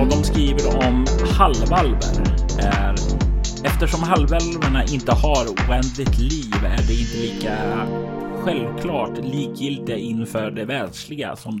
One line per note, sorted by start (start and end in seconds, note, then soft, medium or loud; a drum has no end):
0.00 5.07 C3 medium
0.00 5.07 F3 medium
0.00 5.07 A3 medium
0.00 5.07 F4 medium
0.00 0.26 A4 loud
0.00 5.07 A5 medium
0.11 0.21 F2 loud
0.11 0.20 G3 medium
0.11 open hi-hat loud
0.23 0.42 G1 medium
0.23 closed hi-hat soft
0.35 0.40 G3 medium
0.35 0.97 A4 loud
0.35 kick loud
0.35 closed hi-hat soft
0.47 0.55 G3 medium
0.47 closed hi-hat soft
0.59 0.78 F1 medium
0.59 open hi-hat loud
0.71 0.76 G3 medium
0.71 closed hi-hat soft
0.82 0.91 G3 medium
0.82 kick loud
0.82 clap loud
0.82 closed hi-hat soft
1.06 1.25 A1 loud
1.06 1.11 G3 medium
1.06 1.30 A4 medium
1.06 open hi-hat loud
1.18 1.27 G3 medium
1.18 closed hi-hat soft
1.30 kick loud
1.30 closed hi-hat soft
1.54 1.73 F1 loud
1.54 open hi-hat loud
1.66 closed hi-hat soft
1.78 kick loud
1.78 clap loud
1.78 closed hi-hat soft
2.02 2.11 F1 loud
2.02 open hi-hat loud
2.14 2.32 D#1 medium
2.14 closed hi-hat soft
2.25 kick loud
2.25 closed hi-hat soft
2.38 closed hi-hat soft
2.49 2.68 G1 loud
2.49 open hi-hat loud
2.61 closed hi-hat soft
2.73 kick loud
2.73 clap loud
2.73 closed hi-hat soft
2.97 3.16 G1 medium
2.97 open hi-hat loud
3.09 closed hi-hat soft
3.21 kick loud
3.21 closed hi-hat soft
3.44 open hi-hat loud
3.57 closed hi-hat soft
3.68 kick loud
3.68 clap loud
3.68 closed hi-hat soft
3.92 open hi-hat loud
4.04 closed hi-hat soft
4.16 kick loud
4.16 closed hi-hat soft
4.28 closed hi-hat soft
4.40 open hi-hat loud
4.52 closed hi-hat soft
4.63 kick loud
4.63 clap loud
4.63 closed hi-hat soft
4.87 open hi-hat loud
5.00 closed hi-hat soft
5.11 kick loud
5.11 closed hi-hat soft
5.23 closed hi-hat soft
5.35 open hi-hat loud
5.47 closed hi-hat soft
5.59 kick loud
5.59 clap loud
5.59 closed hi-hat soft
5.83 open hi-hat loud
5.95 closed hi-hat soft
6.06 kick loud
6.06 closed hi-hat soft
6.19 closed hi-hat soft
6.30 open hi-hat loud
6.42 closed hi-hat soft
6.54 kick loud
6.54 clap loud
6.54 closed hi-hat soft
6.78 10.49 D3 medium
6.78 10.49 G3 medium
6.78 10.49 A#3 medium
6.78 10.49 F4 medium
6.78 10.49 A#4 medium
6.78 kick loud
6.78 crash medium